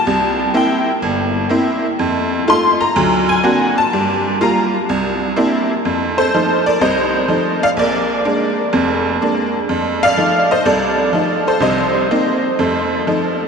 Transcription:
X:1
M:4/4
L:1/8
Q:"Swing" 1/4=125
K:Fmix
V:1 name="Honky-tonk piano"
a2 g z4 z | z2 c' b2 _a2 =a- | a2 b z4 z | z [Ac]2 [Bd] [ce]3 [df] |
[Bd]6- [Bd] z | z [df]2 [ce] [Ad]3 [Ac] | [ce]6- [ce] z |]
V:2 name="Honky-tonk piano"
C,,2 [B,C=E] z G,,,2 [B,CE] z | F,,2 [A,EF] z [D,,^F,]2 [^A,CD^F] z | G,,2 [G,B,F] z C,,2 [B,CD=E] z | F,,2 [F,A,E] z C,,2 [F,A,E] z |
B,,,2 [_A,B,D] z [F,,,F,,]2 [A,B,D] z | F,,2 [F,A,E] z C,,2 [F,A,E] z | [C,,C,]2 [B,CE] z [F,,A,]2 [F,A,E] z |]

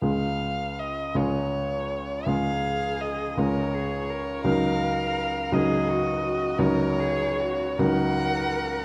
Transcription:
X:1
M:12/8
L:1/8
Q:3/8=54
K:Db
V:1 name="Violin"
f2 e d3 f2 e d3 | f3 e3 d3 g3 |]
V:2 name="Cello"
z6 A3 B A B- | B3 A G G B A G B3 |]
V:3 name="Grand piano"
[D,,A,FA]3 [D,,A,FA]3 [D,,A,FA]3 [D,,A,FA]3 | [D,,G,EB]3 [D,,G,EB]3 [D,,G,EB]3 [D,,G,EB]3 |]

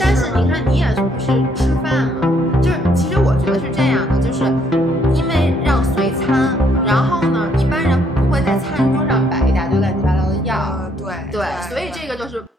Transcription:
X:1
M:4/4
L:1/8
Q:1/4=96
K:Cmix
V:1 name="Analog synth bass" clef=bass
C,, F,, C,, G, C, C,, C, E, | C,, F,, C,, G, C, C,, C, E, | C,, F,, C,, G, C, C,, C, E, | C,, F,, C,, G, C, C, C,, G,, |
D,, z6 z |]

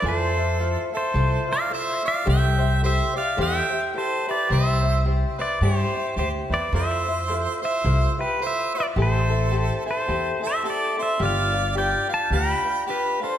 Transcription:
X:1
M:4/4
L:1/8
Q:"Swing" 1/4=107
K:Am
V:1 name="Pedal steel guitar"
c3 c2 f e f | g2 e f g2 c d | e2 z d c2 c d | e3 e2 B e d |
c3 c2 e d e | f2 g a b2 B c |]
V:2 name="Harmonica"
A3 A2 d c d | e2 c d e2 A B | c2 z B G2 G B | c3 c2 G c B |
A3 A2 c A c | d2 d f g2 G A |]
V:3 name="Ukulele"
[EFAc] [EFc] [EFAc] [EFc] [EFAc] [EFc] [EFAc] [EFc] | [EGAc] [EGc] [EGAc] [EGc] [EGAc] [EGc] [EGAc] [EGc] | [CEGc] [CEc] [CEGc] [CEc] [CEGc] [CEc] [CEGc] [CEc] | [EFAc] [EFc] [EFAc] [EFc] [EFAc] [EFc] [EFAc] [EFc] |
[CEGA] [CEA] [CEGA] [CEA] [CEGA] [CEA] [CEGA] [CEA] | [DFGB] [DFB] [DFGB] [DFB] [DFGB] [DFB] [DFGB] [DFB] |]
V:4 name="Upright bass" clef=bass
F,,4 C,, z3 | C,,4 E,, z3 | C,,4 G,, z D,, E,, | F,,4 C,, z3 |
A,,,4 E,, z3 | G,,,4 D,, z3 |]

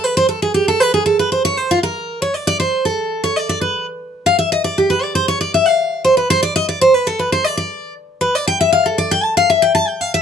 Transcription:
X:1
M:4/4
L:1/8
Q:1/4=235
K:Ddor
V:1 name="Steel-string acoustic guitar"
B c A _A G =A B _A | A B c ^c =c F _B2- | _B ^c d d =c2 A2- | A ^c d d B2 z2 |
z f e _e d G B d | c ^c d e f3 =c | B c d _e d c B A | B c d d3 z2 |
B d g e f A d g | a f e g a g f e |]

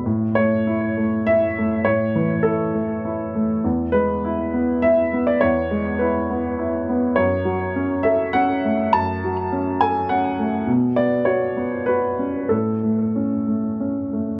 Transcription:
X:1
M:3/4
L:1/16
Q:1/4=101
K:A
V:1 name="Upright piano"
z2 c6 e4 | c4 A6 z2 | z2 B6 e3 d | c4 B6 z2 |
c6 e2 f4 | a6 g2 f4 | z2 d2 c4 B4 | A8 z4 |]
V:2 name="Upright piano"
A,,2 A,2 E2 A,2 E2 A,2 | A,,2 E,2 E2 A,2 E2 A,2 | E,,2 G,2 E2 B,2 E2 B,2 | E,,2 G,2 E2 B,2 E2 B,2 |
F,,2 F,2 C2 A2 C2 A,2 | F,,2 F,2 C2 A2 C2 A,2 | B,,2 B,2 F2 B,2 F2 C2 | A,,2 A,2 C2 A,2 C2 A,2 |]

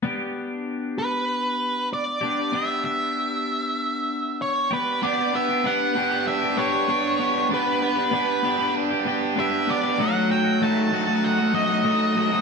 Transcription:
X:1
M:4/4
L:1/16
Q:1/4=97
K:Edor
V:1 name="Lead electric guitar"
z6 B6 d4 | e2 e8- e2 c2 B2 | d2 e2 f4 e2 c6 | B8 z4 e2 d2 |
f2 g2 a4 f2 ^d6 |]
V:2 name="Clean electric guitar"
[B,DG]12- [B,DG]2 [B,DG]2 | [B,DG]12- [B,DG]2 [B,DG]2 | [B,DG] [DG]2 [DG] [B,DG]2 [B,DG] [DG]2 [DG] [B,DG] [DG] [B,DG]2 [B,DG] [DG] | [B,DG] [DG]2 [DG] [B,DG]2 [B,DG] [DG]2 [DG] [B,DG] [DG] [B,DG]2 [B,DG] [DG] |
[F,A,^DF] [A,DF]2 [A,DF] [F,A,DF]2 [F,A,DF] [A,DF]2 [A,DF] [F,A,DF] [A,DF] [F,A,DF]2 [F,A,DF] [A,DF] |]
V:3 name="Overdriven electric guitar"
z16 | z16 | B,2 B,2 B,2 G2 D2 G2 D2 B,2 | B,2 B,2 B,2 G2 D2 G2 D2 B,2 |
F,2 F,2 A,2 F2 ^D2 F2 D2 A,2 |]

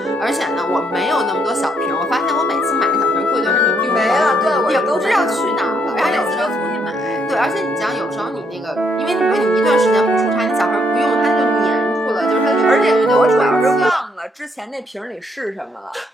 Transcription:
X:1
M:4/4
L:1/16
Q:1/4=139
K:Alyd
V:1 name="Flute"
a8 a6 z2 | [K:A] c'3 b c'3 d' e'6 e'2 | f'3 c' d'8- d'2 d2 | e2 b2 a3 g f2 a2 g3 g |
g4 a8 z4 | e3 f f g a2 b2 a2 f2 e2 | =f12- f2 z2 | e3 f f g a2 b2 a g f3 a |]
V:2 name="Oboe"
c4 e4 f4 e4 | [K:A] c4 e4 c4 e4 | d12- d2 z2 | e8 d4 B4 |
c12- c2 z2 | c16 | d16 | e8 f4 f4 |]
V:3 name="Bassoon"
C,,4 C,,4 C,,4 C,,4 | [K:A] C,,16 | D,,16 | C,,8 D,,4 E,,4 |
A,,12- A,,2 z2 | E3 F F G A2 B2 A2 F2 E2 | =F12- F2 z2 | E3 F F G A2 B2 A G F3 A |]
V:4 name="Clarinet"
A2 A2 A2 A2 A2 A2 A2 A2 | [K:A] G E G E G E G E G E G E G E G E | F A F A F A F A F A F A F A F A | E C E C E C E C D F D F B, G, B, G, |
C E C E C E C E C E C E C E C E | A,16 | D16 | C8 B,4 B,4 |]
V:5 name="French horn"
C2 C2 C2 C2 C2 C2 C2 C2 | [K:A] E C E C E C E C E C E C E C E C | F, A, F, A, F, A, F, A, F, A, F, A, F, A, F, A, | C A, C A, C A, C A, F, A, F, A, G, E, G, E, |
C, E, C, E, C, E, C, E, C, E, C, E, C, E, C, E, | A,16 | A,16 | A,8 D,8 |]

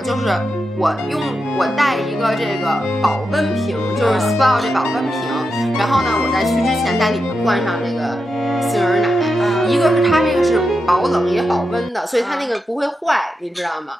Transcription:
X:1
M:2/4
L:1/16
Q:1/4=131
K:Abmix
V:1 name="Violin"
c4 z4 | f2 b2 a4 | d2 e2 f4 | c2 f2 e4 |
c2 d2 e4 | [K:Bbm] f2 b2 =a4 | b2 d'2 c'4 | =e2 =g2 f _e2 c |
B6 z2 | B4 d4 | e4 d4 | c4 B4 |
B4 =A2 c2 |]
V:2 name="Violin"
c6 z2 | A2 F2 A2 c2 | A2 F2 A2 F2 | A2 c2 E2 =G2 |
E2 A2 E2 A2 | [K:Bbm] F2 =A2 F2 A2 | F2 B2 G2 E2 | B2 c2 =A2 c2 |
F2 B2 F2 B2 | f8 | e4 d4 | c4 B4 |
d6 z2 |]
V:3 name="Viola"
C4 F2 E2 | F,2 A,2 C2 A,2 | F,2 A,2 F,2 A,2 | C2 A,2 =G,2 B,2 |
A,2 C2 A,2 C2 | [K:Bbm] C2 E2 C2 E2 | B,2 D2 E2 C2 | B,2 C2 =A,2 C2 |
B,2 D2 B,2 D2 | D4 F4 | E F2 G F4 | E2 F2 G A2 G |
F6 z2 |]
V:4 name="Cello" clef=bass
A,,6 z2 | D,4 C,4 | D,8 | A,,4 =G,,4 |
A,,8 | [K:Bbm] C,8 | B,,4 E,,4 | =E,,4 F,,4 |
B,,6 z2 | B,,8 | B,,4 B,,4 | E,,8 |
F,,4 F,,2 z2 |]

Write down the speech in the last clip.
就是 我用我带一个这个保温瓶，就是 Spa 这保温瓶，然后呢，我在去之前在里面灌上这个杏仁奶，一个是它这个是保冷也保温的，所以它那个不会坏，你知道吗？